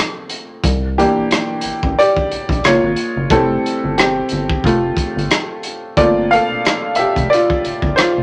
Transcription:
0.00 0.66 F3 soft
0.00 0.66 A3 soft
0.00 0.66 A#3 soft
0.00 0.65 C4 medium
0.29 closed hi-hat medium
0.64 1.06 C2 loud
0.64 kick medium
0.64 closed hi-hat medium
0.98 1.44 E3 soft
0.98 1.95 A#3 medium
0.98 1.44 D4 soft
0.98 1.98 G4 medium
0.98 closed hi-hat medium
1.17 1.23 A1 soft
1.31 cross-stick medium
1.31 closed hi-hat medium
1.61 1.72 A1 soft
1.61 closed hi-hat medium
1.83 1.95 A1 medium
1.83 kick medium
1.99 2.61 G4 medium
1.99 2.66 D5 medium
1.99 closed hi-hat medium
2.16 kick medium
2.31 2.39 A#1 soft
2.31 closed hi-hat medium
2.49 2.61 A#1 medium
2.49 kick medium
2.49 closed hi-hat soft
2.64 2.79 F#1 loud
2.64 3.28 G#3 soft
2.64 3.28 A#3 soft
2.64 3.28 F4 medium
2.64 3.33 C#5 medium
2.64 cross-stick medium
2.64 closed hi-hat medium
2.83 2.95 G#1 medium
2.96 closed hi-hat medium
3.16 3.28 F#1 medium
3.30 3.58 F1 loud
3.30 5.93 G3 medium
3.30 4.65 A3 soft
3.30 3.94 C4 medium
3.30 5.94 E4 medium
3.30 3.99 A4 medium
3.30 kick loud
3.30 closed hi-hat medium
3.66 closed hi-hat medium
3.84 4.22 G1 medium
3.98 4.61 C4 medium
3.98 4.66 G4 medium
3.98 cross-stick medium
3.98 closed hi-hat medium
4.29 4.58 G1 medium
4.29 closed hi-hat medium
4.50 kick medium
4.64 4.92 F1 loud
4.64 5.61 A3 soft
4.64 5.61 F4 medium
4.64 kick medium
4.64 closed hi-hat medium
4.97 kick medium
4.97 closed hi-hat medium
5.16 5.28 G1 medium
5.16 closed hi-hat soft
5.31 cross-stick loud
5.31 closed hi-hat medium
5.63 closed hi-hat medium
5.97 6.39 G1 loud
5.97 6.43 A3 soft
5.97 6.43 A#3 soft
5.97 6.44 C4 soft
5.97 6.29 F4 medium
5.97 6.32 D5 medium
5.97 kick loud
5.97 closed hi-hat medium
6.31 6.95 A4 medium
6.31 6.99 F5 loud
6.31 closed hi-hat medium
6.51 6.56 F1 soft
6.65 cross-stick medium
6.65 closed hi-hat medium
6.95 7.31 E5 medium
6.95 closed hi-hat medium
6.99 7.06 F1 soft
6.99 7.29 G4 medium
7.16 7.29 F1 medium
7.16 kick medium
7.16 closed hi-hat soft
7.30 7.99 D5 medium
7.30 closed hi-hat medium
7.34 7.95 F4 medium
7.50 kick medium
7.65 7.72 G1 soft
7.65 closed hi-hat medium
7.82 7.95 G1 medium
7.82 kick medium
7.96 8.06 F1 soft
7.96 8.22 C5 medium
7.96 cross-stick loud
7.96 closed hi-hat medium
8.00 8.22 F4 medium
8.17 8.22 F1 medium

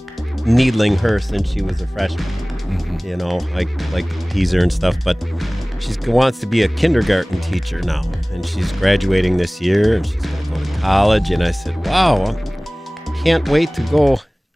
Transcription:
0.00 14.16 E3 medium
0.00 14.16 B3 medium
0.00 4.59 G4 medium
0.08 finger snap medium
0.18 0.57 D2 loud
0.18 closed hi-hat medium
0.38 closed hi-hat medium
0.58 0.67 E1 loud
0.58 snare loud
0.58 clap medium
0.58 closed hi-hat medium
0.78 closed hi-hat medium
0.89 1.07 E2 loud
0.89 finger snap medium
0.89 snare soft
0.98 closed hi-hat medium
1.09 finger snap medium
1.09 kick loud
1.18 finger snap medium
1.18 closed hi-hat medium
1.29 1.37 E1 loud
1.39 1.77 E1 loud
1.39 kick loud
1.39 closed hi-hat medium
1.59 closed hi-hat medium
1.69 finger snap medium
1.69 kick loud
1.79 closed hi-hat medium
1.99 2.18 E2 loud
1.99 closed hi-hat medium
2.19 2.38 G1 loud
2.19 snare loud
2.19 clap medium
2.19 closed hi-hat medium
2.30 finger snap medium
2.39 2.98 E1 loud
2.39 closed hi-hat medium
2.50 finger snap medium
2.59 closed hi-hat medium
2.80 closed hi-hat medium
3.00 closed hi-hat medium
3.20 closed hi-hat medium
3.30 finger snap medium
3.40 3.79 D2 loud
3.40 closed hi-hat medium
3.60 closed hi-hat medium
3.80 3.99 D2 loud
3.80 snare loud
3.80 clap medium
3.80 closed hi-hat medium
4.00 4.39 E2 loud
4.00 closed hi-hat medium
4.11 finger snap medium
4.11 snare soft
4.21 closed hi-hat medium
4.31 finger snap medium
4.31 kick loud
4.41 4.59 E1 loud
4.41 finger snap medium
4.41 closed hi-hat medium
4.61 4.99 E1 medium
4.61 11.03 B4 medium
4.61 kick loud
4.61 closed hi-hat medium
4.81 closed hi-hat soft
4.91 finger snap medium
4.91 kick loud
5.01 closed hi-hat medium
5.21 5.40 E2 medium
5.21 closed hi-hat medium
5.41 5.60 G1 loud
5.41 snare loud
5.41 clap medium
5.41 closed hi-hat medium
5.52 finger snap medium
5.61 6.20 E1 loud
5.61 closed hi-hat medium
5.72 finger snap medium
5.81 closed hi-hat medium
6.02 closed hi-hat medium
6.22 closed hi-hat medium
6.42 closed hi-hat medium
6.52 finger snap medium
6.62 7.01 D2 loud
6.62 closed hi-hat medium
6.82 closed hi-hat medium
7.02 7.11 E1 medium
7.02 snare loud
7.02 clap medium
7.02 closed hi-hat medium
7.22 closed hi-hat medium
7.33 7.51 E2 loud
7.33 finger snap medium
7.33 snare soft
7.43 closed hi-hat medium
7.53 finger snap medium
7.53 kick loud
7.63 finger snap medium
7.63 closed hi-hat medium
7.73 7.81 E1 medium
7.83 8.22 E1 loud
7.83 kick loud
7.83 closed hi-hat medium
8.03 closed hi-hat medium
8.14 finger snap medium
8.14 kick loud
8.23 closed hi-hat medium
8.43 8.62 E2 loud
8.43 closed hi-hat medium
8.63 8.82 G1 loud
8.63 snare loud
8.63 clap medium
8.63 closed hi-hat medium
8.74 finger snap medium
8.83 9.42 E1 loud
8.83 closed hi-hat medium
8.94 finger snap medium
9.04 closed hi-hat medium
9.24 closed hi-hat medium
9.44 closed hi-hat medium
9.64 closed hi-hat medium
9.75 finger snap medium
9.84 10.23 D2 loud
9.84 closed hi-hat medium
10.04 kick medium
10.04 closed hi-hat medium
10.24 10.80 D2 loud
10.24 snare loud
10.24 clap medium
10.24 closed hi-hat medium
10.45 closed hi-hat medium
10.55 finger snap medium
10.55 snare soft
10.65 snare medium
10.65 closed hi-hat medium
10.75 kick loud
10.75 snare medium
10.80 11.03 C#2 loud
10.85 closed hi-hat medium
10.92 snare loud
11.05 11.44 E1 medium
11.05 14.16 G4 medium
11.05 11.23 G5 loud
11.05 kick loud
11.05 closed hi-hat medium
11.05 crash medium
11.25 11.43 G5 medium
11.25 closed hi-hat medium
11.36 finger snap medium
11.36 kick loud
11.45 11.82 G5 medium
11.45 closed hi-hat medium
11.65 11.84 E2 loud
11.65 closed hi-hat medium
11.85 12.04 G1 medium
11.85 12.04 E5 medium
11.85 snare loud
11.85 clap medium
11.85 closed hi-hat medium
11.96 finger snap medium
12.05 12.65 E1 loud
12.05 12.58 D5 medium
12.05 closed hi-hat medium
12.16 finger snap medium
12.26 closed hi-hat medium
12.46 closed hi-hat medium
12.66 12.84 B5 loud
12.66 closed hi-hat medium
12.86 13.04 B5 medium
12.86 closed hi-hat medium
12.97 finger snap medium
13.06 13.45 D2 loud
13.06 13.43 B5 loud
13.06 closed hi-hat medium
13.26 closed hi-hat medium
13.47 13.56 E1 loud
13.47 13.65 G5 medium
13.47 snare loud
13.47 clap medium
13.47 closed hi-hat medium
13.67 14.16 F#5 medium
13.67 closed hi-hat medium
13.77 13.96 E2 loud
13.77 finger snap medium
13.77 snare soft
13.87 closed hi-hat medium
13.98 finger snap medium
13.98 kick loud
14.07 finger snap medium
14.07 closed hi-hat medium

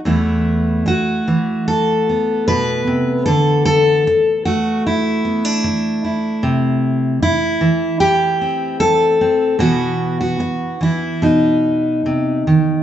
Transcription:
0.05 0.85 E2 medium
0.05 1.27 E3 soft
0.05 4.45 A3 soft
0.05 0.87 B3 soft
0.05 1.67 E4 soft
0.86 2.08 F#4 medium
0.86 muted steel-string acoustic guitar stroke medium
1.28 6.43 E3 medium
1.68 2.47 A4 loud
2.09 3.28 B3 soft
2.48 2.87 B2 medium
2.48 3.25 B4 loud
2.87 3.27 C3 medium
3.26 4.06 D3 medium
3.26 3.64 A4 loud
3.65 4.45 A4 loud
4.07 muted steel-string acoustic guitar stroke medium
4.45 9.60 A3 medium
4.45 4.85 F#4 medium
4.87 6.03 E4 medium
5.25 5.45 B3 soft
5.45 6.43 D4 soft
5.64 muted steel-string acoustic guitar stroke medium
6.04 7.21 E4 soft
6.43 7.21 C3 medium
7.22 8.00 E4 medium
7.22 muted steel-string acoustic guitar stroke medium
7.61 9.59 E3 medium
8.00 8.80 G4 loud
8.41 9.20 C4 soft
8.80 9.60 A4 loud
8.80 muted steel-string acoustic guitar stroke medium
9.21 9.55 C4 soft
9.59 10.39 B2 medium
9.59 10.79 E3 soft
9.59 11.17 B3 soft
9.59 10.19 F#4 loud
10.21 10.81 F#4 medium
10.40 muted steel-string acoustic guitar stroke medium
10.81 11.22 E3 medium
10.81 11.23 E4 medium
11.22 12.05 B2 medium
11.22 12.82 D#4 medium
12.06 12.47 C3 medium
12.47 12.82 D#3 medium

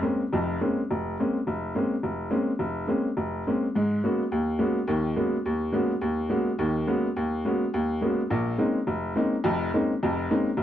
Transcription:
0.02 0.21 G#3 soft
0.02 0.22 A#3 soft
0.02 0.21 C4 soft
0.02 0.22 C#4 medium
0.33 0.57 F1 medium
0.33 0.57 F2 medium
0.61 0.79 G#3 soft
0.61 0.79 A#3 soft
0.61 0.79 C4 soft
0.61 0.80 C#4 medium
0.91 1.14 F1 medium
1.20 1.37 G#3 soft
1.20 1.37 A#3 soft
1.20 1.37 C4 soft
1.20 1.37 C#4 medium
1.47 1.71 F1 medium
1.75 1.93 G#3 soft
1.75 1.94 A#3 soft
1.75 1.94 C4 soft
1.75 1.94 C#4 medium
2.03 2.27 F1 medium
2.30 2.50 G#3 soft
2.30 2.50 A#3 soft
2.30 2.50 C4 soft
2.30 2.50 C#4 medium
2.59 2.84 F1 medium
2.87 3.06 G#3 soft
2.87 3.07 A#3 soft
2.87 3.07 C4 soft
2.87 3.07 C#4 medium
3.17 3.41 F1 medium
3.47 3.65 G#3 medium
3.47 3.65 A#3 soft
3.47 3.65 C4 soft
3.47 3.65 C#4 medium
3.75 3.99 G#2 medium
3.75 3.99 G#3 medium
4.04 4.22 G#3 soft
4.04 4.22 A#3 soft
4.04 4.22 B3 soft
4.04 4.22 C#4 soft
4.04 4.22 F#4 medium
4.32 4.56 D#2 medium
4.59 4.78 G#3 medium
4.59 4.78 A#3 soft
4.59 4.78 B3 medium
4.59 4.78 C#4 soft
4.59 4.78 F#4 medium
4.87 5.12 D#2 medium
4.87 5.12 D#3 medium
5.16 5.35 G#3 medium
5.16 5.35 A#3 soft
5.16 5.35 B3 soft
5.16 5.35 C#4 soft
5.16 5.35 F#4 medium
5.46 5.70 D#2 medium
5.72 5.91 G#3 medium
5.72 5.91 A#3 soft
5.72 5.91 B3 soft
5.72 5.92 C#4 soft
5.72 5.92 F#4 medium
6.01 6.26 D#2 medium
6.29 6.49 G#3 medium
6.29 6.49 A#3 soft
6.29 6.48 B3 soft
6.29 6.48 C#4 soft
6.29 6.49 F#4 medium
6.59 6.83 D#2 medium
6.59 6.83 D#3 medium
6.87 7.06 G#3 medium
6.87 7.06 A#3 soft
6.87 7.06 B3 medium
6.87 7.06 C#4 medium
6.87 7.06 F#4 medium
7.16 7.40 D#2 medium
7.45 7.63 G#3 medium
7.45 7.63 A#3 soft
7.45 7.64 B3 soft
7.45 7.63 C#4 soft
7.45 7.64 F#4 medium
7.74 7.98 D#2 medium
8.01 8.20 G#3 medium
8.01 8.20 A#3 medium
8.01 8.20 B3 soft
8.01 8.20 C#4 soft
8.01 8.20 F#4 medium
8.30 8.54 A#1 medium
8.30 8.54 A#2 medium
8.58 8.77 G#3 medium
8.58 8.77 A#3 soft
8.58 8.77 C4 soft
8.58 8.77 C#4 soft
8.58 8.77 D#4 medium
8.87 9.11 F1 medium
9.16 9.34 G#3 medium
9.16 9.34 A#3 medium
9.16 9.34 C4 soft
9.16 9.34 C#4 soft
9.16 9.34 D#4 medium
9.44 9.69 F1 medium
9.44 9.68 F2 medium
9.74 9.91 G#3 soft
9.74 9.92 A#3 soft
9.74 9.92 C4 soft
9.74 9.92 C#4 soft
9.74 9.92 D#4 medium
10.03 10.26 F1 medium
10.03 10.26 F2 medium
10.31 10.48 G#3 medium
10.31 10.48 A#3 soft
10.31 10.49 C4 medium
10.31 10.49 C#4 soft
10.31 10.48 D#4 medium
10.57 10.62 F1 medium

